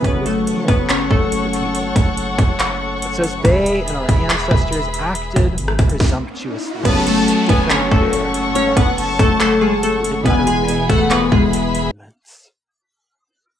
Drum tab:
CC |----------------|----------------|----------------|----------------|
HH |x-x-x-x-x---x-x-|x-x-x-x-x---x-x-|x-x-x-x-x---x-x-|x-x-x-xx--------|
CP |--------x-------|--------x-------|--------x-------|----------------|
SD |----------------|----------------|----------------|-----r--o-------|
BD |o-----o---o-----|--o---o---------|o-----o---o-----|--o---o-o-------|

CC |x---------------|----------------|----------------|
HH |x-x-x-x-x---x-x-|x-x-x-x-x---x-x-|x-x-x-x-x---x-x-|
CP |--------x-------|--------x-------|--------x-------|
SD |----------------|----------------|----------------|
BD |o-----o---o-----|--o---o---------|o-----o---o-----|